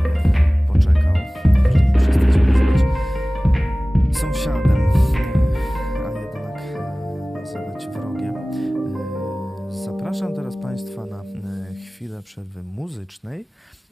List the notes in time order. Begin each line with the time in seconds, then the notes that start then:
Already playing: D2 A#4 C5 D5
0.05 cross-stick
0.15 F5, closed hi-hat
0.25 D2, kick
0.35 D5, clap, closed hi-hat
0.65 C2
0.75 D2, kick, closed hi-hat
0.80 closed hi-hat
0.85 closed hi-hat
0.90 closed hi-hat
0.95 D#5, closed hi-hat
1.05 F2
1.15 F5, closed hi-hat
1.35 D#5, open hi-hat
1.45 C2, kick
1.55 D5, closed hi-hat
1.65 C3, cross-stick
1.75 C2 F5, kick
1.95 D#5, snare, closed hi-hat
2.02 snare
2.08 snare
2.15 C2, snare
2.22 snare
2.28 snare
2.35 C2 D5, kick, snare, closed hi-hat
2.42 snare
2.48 snare
2.55 C5, snare, closed hi-hat
2.62 snare
2.68 snare
2.75 G1 A#3 D4 G4 A#4, kick, closed hi-hat
2.95 C5, closed hi-hat
3.15 A#4, closed hi-hat
3.35 D5, closed hi-hat
3.45 G1, kick
3.55 A#4, clap, closed hi-hat
3.95 G1, kick, closed hi-hat
4.00 closed hi-hat
4.05 closed hi-hat
4.10 closed hi-hat
4.15 C5, closed hi-hat
4.35 D5, closed hi-hat
4.45 A#1
4.55 C5, closed hi-hat
4.65 G2, kick
4.75 A#4, closed hi-hat
4.85 A#1
4.95 G1 D5, kick
5.15 C5, clap, closed hi-hat
5.35 G1, kick
5.55 A#4, closed hi-hat
5.60 closed hi-hat
5.65 closed hi-hat
5.70 closed hi-hat
5.75 C5, closed hi-hat
5.95 D3 D4 F4 A4 D5
6.15 D#5
6.35 D5
6.55 F5
6.75 D5
7.35 D#5
7.55 C3 C4 D#4 G4 F5
7.75 D#5
7.95 D5
8.15 F5
8.35 D#5
8.75 D5
8.95 C5
9.15 G3 G4 A#4 D5